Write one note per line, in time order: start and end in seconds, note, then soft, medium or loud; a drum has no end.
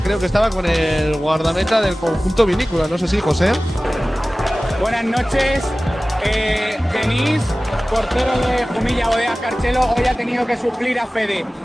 0.05 0.24 A1 medium
0.05 0.19 C4 medium
0.05 0.19 G4 medium
0.05 0.19 A4 medium
0.05 0.19 B4 medium
0.05 open hi-hat medium
0.20 closed hi-hat medium
0.29 0.60 D1 loud
0.44 closed hi-hat soft
0.52 open hi-hat loud
0.67 0.82 C2 loud
0.67 1.43 D4 medium
0.67 1.43 E4 medium
0.67 1.43 F#4 medium
0.67 1.43 B4 medium
0.67 cross-stick medium
0.67 closed hi-hat medium
0.75 clap loud
0.90 0.96 D1 medium
0.90 closed hi-hat soft
0.98 kick loud
0.98 open hi-hat medium
1.14 closed hi-hat medium
1.37 closed hi-hat soft
1.45 1.56 A1 medium
1.45 1.80 D4 medium
1.45 1.80 E4 medium
1.45 1.80 F#4 medium
1.45 1.80 C5 medium
1.45 kick loud
1.45 open hi-hat loud
1.60 1.66 D2 loud
1.60 cross-stick medium
1.60 closed hi-hat medium
1.68 clap loud
1.83 1.89 F#1 medium
1.83 1.90 D4 medium
1.83 1.90 E4 medium
1.83 1.90 F#4 medium
1.83 1.90 C5 loud
1.83 kick medium
1.83 closed hi-hat soft
1.91 open hi-hat medium
2.07 2.21 D4 medium
2.07 2.21 F#4 medium
2.07 2.21 G4 medium
2.07 2.21 B4 medium
2.07 closed hi-hat medium
2.15 2.46 E1 loud
2.15 kick loud
2.30 closed hi-hat medium
2.38 open hi-hat loud
2.53 2.68 D1 loud
2.53 2.60 D4 medium
2.53 2.60 F#4 medium
2.53 2.60 G4 medium
2.53 2.60 A4 medium
2.53 kick loud
2.53 cross-stick medium
2.53 clap medium
2.53 closed hi-hat medium
2.61 clap loud
2.76 2.82 E1 medium
2.76 closed hi-hat soft
2.84 open hi-hat medium
3.00 closed hi-hat medium
3.08 3.19 B1 medium
3.23 3.43 D4 medium
3.23 3.43 F#4 medium
3.23 3.42 G4 medium
3.23 3.43 A4 medium
3.31 3.74 E2 medium
3.31 kick medium
3.31 open hi-hat loud
3.46 3.60 D4 medium
3.46 3.60 F#4 medium
3.46 3.60 G4 medium
3.46 3.60 A4 medium
3.46 cross-stick medium
3.46 closed hi-hat medium
3.54 clap loud
3.69 kick loud
3.69 closed hi-hat medium
3.77 3.96 E1 medium
3.77 3.91 D4 medium
3.77 3.91 F#4 medium
3.77 3.91 G4 medium
3.77 3.91 A4 medium
3.77 open hi-hat medium
3.93 closed hi-hat medium
4.01 4.32 E1 loud
4.16 closed hi-hat medium
4.24 open hi-hat loud
4.39 4.54 D1 loud
4.39 5.29 D4 medium
4.39 5.29 F#4 medium
4.39 5.29 G4 medium
4.39 5.29 A4 medium
4.39 cross-stick medium
4.39 closed hi-hat medium
4.47 clap loud
4.62 4.68 E1 medium
4.62 closed hi-hat soft
4.70 kick loud
4.70 open hi-hat medium
4.86 closed hi-hat medium
5.17 kick loud
5.17 open hi-hat loud
5.32 5.57 E1 medium
5.32 5.46 D4 loud
5.32 5.46 F#4 medium
5.32 5.46 G4 medium
5.32 5.46 A4 loud
5.32 cross-stick medium
5.32 closed hi-hat medium
5.40 clap loud
5.55 5.80 B1 medium
5.55 kick medium
5.55 closed hi-hat medium
5.63 5.77 D4 loud
5.63 5.77 F#4 medium
5.63 5.77 G4 medium
5.63 5.77 A4 loud
5.63 open hi-hat medium
5.79 5.84 E2 loud
5.79 closed hi-hat medium
5.87 6.19 A1 loud
5.87 kick loud
6.02 closed hi-hat medium
6.10 open hi-hat loud
6.25 6.40 G1 loud
6.25 6.32 C4 medium
6.25 6.32 G4 medium
6.25 6.32 A4 medium
6.25 6.32 B4 medium
6.25 kick loud
6.25 cross-stick medium
6.25 clap medium
6.25 closed hi-hat medium
6.33 clap loud
6.48 6.54 A1 medium
6.48 closed hi-hat soft
6.56 open hi-hat medium
6.72 closed hi-hat medium
6.79 6.91 E2 medium
6.95 7.15 C4 medium
6.95 7.15 G4 medium
6.95 7.15 A4 medium
6.95 7.15 B4 medium
7.03 7.46 A2 loud
7.03 kick medium
7.03 open hi-hat loud
7.18 7.32 C4 medium
7.18 7.32 G4 medium
7.18 7.32 A4 medium
7.18 7.32 B4 medium
7.18 cross-stick medium
7.18 closed hi-hat medium
7.26 clap loud
7.42 kick medium
7.42 closed hi-hat medium
7.49 7.68 A1 medium
7.49 7.63 C4 medium
7.49 7.63 G4 medium
7.49 7.63 A4 medium
7.49 7.63 B4 medium
7.49 open hi-hat medium
7.65 closed hi-hat medium
7.73 8.04 D1 medium
7.88 closed hi-hat medium
7.96 open hi-hat loud
8.11 8.26 C2 loud
8.11 8.87 D4 medium
8.11 8.87 E4 medium
8.11 8.87 F#4 medium
8.11 8.87 B4 medium
8.11 cross-stick medium
8.11 clap medium
8.11 closed hi-hat medium
8.19 clap loud
8.35 8.40 D1 medium
8.35 closed hi-hat soft
8.43 kick loud
8.43 open hi-hat loud
8.58 closed hi-hat medium
8.81 9.12 D1 medium
8.81 closed hi-hat soft
8.89 9.24 D4 medium
8.89 9.24 E4 medium
8.89 9.24 F#4 medium
8.89 9.24 C5 medium
8.89 kick loud
8.89 open hi-hat loud
9.04 cross-stick medium
9.04 closed hi-hat medium
9.12 clap loud
9.28 9.35 D4 loud
9.28 9.35 E4 medium
9.28 9.35 F#4 medium
9.28 9.35 C5 loud
9.28 closed hi-hat medium
9.35 open hi-hat loud
9.51 9.65 D4 medium
9.51 9.65 F#4 medium
9.51 9.65 G4 medium
9.51 9.65 B4 medium
9.51 closed hi-hat medium
9.59 9.91 E1 loud
9.59 kick loud
9.74 closed hi-hat medium
9.82 open hi-hat loud
9.97 10.12 D1 loud
9.97 10.04 D4 medium
9.97 10.04 F#4 medium
9.97 10.04 G4 medium
9.97 10.04 A4 medium
9.97 kick loud
9.97 cross-stick medium
9.97 clap medium
9.97 closed hi-hat medium
10.05 clap loud